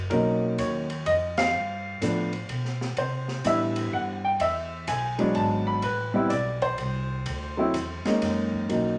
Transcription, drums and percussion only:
0.10 kick, ride
0.58 kick, hi-hat pedal, ride
0.90 ride
1.06 kick, ride
1.37 snare, ride
2.02 kick, hi-hat pedal, ride
2.33 ride
2.49 kick, ride
2.65 snare
2.81 snare
2.97 kick, ride
3.28 snare
3.44 kick, hi-hat pedal, ride
3.76 ride
3.92 kick
4.40 kick, ride
4.87 kick, hi-hat pedal, ride
5.19 ride
5.35 kick, ride
5.82 kick, ride
6.30 kick, hi-hat pedal, ride
6.62 kick, ride
6.78 kick, ride
7.26 kick, ride
7.74 kick, hi-hat pedal, ride
8.05 snare, ride
8.22 kick, snare, ride
8.53 kick
8.70 ride

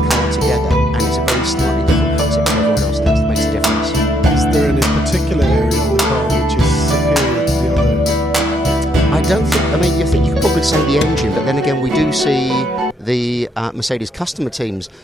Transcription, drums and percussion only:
0.11 clap
0.41 tambourine
0.71 kick
1.00 tambourine
1.29 clap
1.59 tambourine
1.88 kick
2.18 tambourine
2.47 clap
2.77 tambourine
3.06 kick
3.36 tambourine
3.65 clap
3.95 tambourine
4.24 kick
4.53 tambourine
4.83 clap
5.12 tambourine
5.42 kick
5.71 tambourine
6.00 clap
6.30 tambourine
6.59 kick
6.88 tambourine
7.17 clap
7.47 tambourine
7.77 kick
8.06 tambourine
8.35 clap
8.65 tambourine
8.94 kick
9.24 tambourine
9.53 clap
9.83 tambourine
10.12 kick
10.42 tambourine
10.72 snare
11.01 mid tom
11.17 floor tom

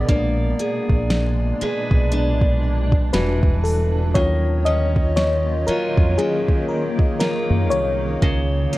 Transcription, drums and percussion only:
0.09 kick, closed hi-hat
0.59 closed hi-hat
0.89 kick
1.10 snare, closed hi-hat
1.61 closed hi-hat
1.91 kick
2.12 closed hi-hat
2.42 kick
2.92 kick
3.13 snare, closed hi-hat
3.43 kick
3.65 open hi-hat
4.15 kick, closed hi-hat
4.66 closed hi-hat
4.96 kick
5.17 snare, closed hi-hat
5.68 closed hi-hat
5.98 kick
6.19 closed hi-hat
6.48 kick
6.99 kick
7.20 snare, closed hi-hat
7.72 closed hi-hat
8.22 kick, closed hi-hat
8.73 closed hi-hat

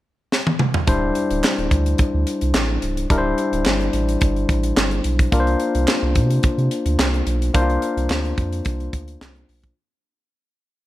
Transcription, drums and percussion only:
0.32 snare
0.47 high tom
0.59 mid tom
0.74 floor tom
0.87 kick, closed hi-hat
1.15 closed hi-hat
1.31 closed hi-hat
1.44 snare, clap
1.58 closed hi-hat
1.71 kick, closed hi-hat
1.86 closed hi-hat
1.98 kick, closed hi-hat
2.27 closed hi-hat
2.41 closed hi-hat
2.54 snare, clap
2.82 closed hi-hat
2.97 closed hi-hat
3.10 kick, closed hi-hat
3.38 closed hi-hat
3.53 closed hi-hat
3.66 snare, clap
3.81 closed hi-hat
3.93 closed hi-hat
4.09 closed hi-hat
4.21 kick, closed hi-hat
4.36 closed hi-hat
4.49 kick, closed hi-hat
4.63 closed hi-hat
4.77 snare, clap
4.91 closed hi-hat
5.04 closed hi-hat
5.19 kick, closed hi-hat
5.32 kick, closed hi-hat
5.47 closed hi-hat
5.60 closed hi-hat
5.75 closed hi-hat
5.88 snare, clap
6.15 kick, closed hi-hat
6.30 closed hi-hat
6.43 kick, closed hi-hat
6.59 closed hi-hat
6.71 closed hi-hat
6.86 closed hi-hat
6.99 snare, clap
7.14 closed hi-hat
7.27 closed hi-hat
7.42 closed hi-hat
7.55 kick, closed hi-hat
7.70 closed hi-hat
7.82 closed hi-hat
7.97 closed hi-hat
8.10 snare, clap
8.25 closed hi-hat
8.38 kick, closed hi-hat
8.53 closed hi-hat
8.65 kick, closed hi-hat
8.80 closed hi-hat
8.93 kick, closed hi-hat
9.08 closed hi-hat
9.21 snare, clap
9.36 closed hi-hat
9.49 open hi-hat
9.64 kick, closed hi-hat

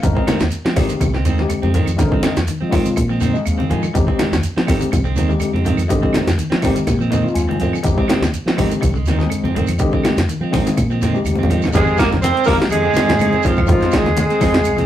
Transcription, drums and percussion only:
0.03 kick, closed hi-hat, low conga, shekere
0.17 kick
0.27 snare, closed hi-hat, high conga, claves, shekere
0.40 snare, shekere
0.50 closed hi-hat, shekere
0.66 snare
0.76 kick, open hi-hat, high conga, low conga, claves
0.89 closed hi-hat, shekere
1.01 kick, closed hi-hat, high conga, low conga, claves, shekere
1.14 snare, shekere
1.25 closed hi-hat, high conga, shekere
1.38 snare, shekere
1.49 closed hi-hat, claves, shekere
1.63 high conga
1.74 closed hi-hat, low conga, shekere
1.86 closed hi-hat, claves, shekere
1.98 kick, snare, closed hi-hat, low conga, shekere
2.12 kick
2.22 snare, closed hi-hat, high conga, claves, shekere
2.36 snare, closed hi-hat, shekere
2.47 closed hi-hat, shekere
2.72 kick, open hi-hat, high conga, low conga, claves
2.85 closed hi-hat, shekere
2.96 kick, closed hi-hat, claves, shekere
3.10 shekere
3.20 closed hi-hat, high conga, shekere
3.34 shekere
3.46 closed hi-hat, claves, shekere
3.60 high conga
3.70 closed hi-hat, high conga, low conga, shekere
3.83 claves, shekere
3.95 kick, closed hi-hat, low conga, shekere
4.08 kick
4.19 snare, closed hi-hat, high conga, claves, shekere
4.33 snare, high conga, shekere
4.43 closed hi-hat, shekere
4.58 snare
4.67 kick, open hi-hat, high conga, low conga, claves
4.81 closed hi-hat, shekere
4.92 kick, closed hi-hat, high conga, low conga, claves, shekere
5.05 shekere
5.16 closed hi-hat, high conga, shekere
5.30 shekere
5.40 closed hi-hat, claves, shekere
5.56 high conga
5.64 closed hi-hat, high conga, low conga, shekere
5.77 closed hi-hat, claves, shekere
5.90 kick, closed hi-hat, low conga, shekere
6.03 kick
6.13 snare, closed hi-hat, high conga, claves, shekere
6.27 snare, closed hi-hat, high conga, shekere
6.39 closed hi-hat, shekere
6.52 snare
6.62 kick, open hi-hat, high conga, low conga, claves
6.76 closed hi-hat, shekere
6.87 kick, snare, closed hi-hat, high conga, claves, shekere
7.01 shekere
7.12 snare, closed hi-hat, high conga, shekere
7.28 shekere
7.35 closed hi-hat, claves, shekere
7.51 high conga
7.60 closed hi-hat, low conga, shekere
7.73 claves, shekere
7.84 kick, closed hi-hat, shekere
7.98 kick
8.08 snare, closed hi-hat, high conga, claves, shekere
8.22 snare, high conga, shekere
8.34 closed hi-hat, shekere
8.48 snare
8.58 kick, open hi-hat, high conga, low conga, claves
8.71 closed hi-hat, shekere
8.82 kick, closed hi-hat, low conga, claves, shekere
8.95 shekere
9.06 snare, closed hi-hat, high conga, shekere
9.19 snare, shekere
9.30 closed hi-hat, claves, shekere
9.45 high conga
9.56 closed hi-hat, high conga, low conga, shekere
9.67 closed hi-hat, claves, shekere
9.78 kick, closed hi-hat, shekere
9.93 kick
10.04 snare, closed hi-hat, high conga, claves, shekere
10.17 snare, closed hi-hat, high conga, shekere
10.29 closed hi-hat, shekere
10.53 kick, open hi-hat, high conga, low conga, claves
10.66 snare, closed hi-hat, shekere
10.77 kick, closed hi-hat, high conga, claves, shekere
10.90 shekere
11.01 snare, closed hi-hat, high conga, shekere
11.15 shekere
11.25 closed hi-hat, high conga, claves, shekere
11.35 high conga
11.43 low conga
11.50 closed hi-hat, low conga, shekere
11.62 snare, claves, shekere
11.67 low conga
11.73 kick, closed hi-hat, low conga, shekere
11.87 shekere
11.98 kick, snare, closed hi-hat, claves, shekere
12.11 snare, high conga, low conga, shekere
12.22 closed hi-hat, high conga, shekere
12.34 closed hi-hat, shekere
12.44 kick, open hi-hat, claves, shekere
12.49 high conga
12.59 snare, shekere
12.70 closed hi-hat, claves, shekere
12.83 shekere
12.94 snare, closed hi-hat, high conga, shekere
13.08 snare, closed hi-hat, low conga, shekere
13.19 closed hi-hat, high conga, claves, shekere
13.32 high conga, shekere
13.42 kick, closed hi-hat, shekere
13.56 kick, claves, shekere
13.67 kick, closed hi-hat, low conga, shekere
13.80 snare, closed hi-hat, shekere
13.91 kick, snare, closed hi-hat, claves, shekere
14.04 snare, high conga, shekere
14.17 closed hi-hat, high conga, shekere
14.30 closed hi-hat, shekere
14.41 kick, open hi-hat, high conga, claves, shekere
14.54 snare, closed hi-hat, shekere
14.64 closed hi-hat, claves, shekere
14.77 closed hi-hat, high conga, shekere

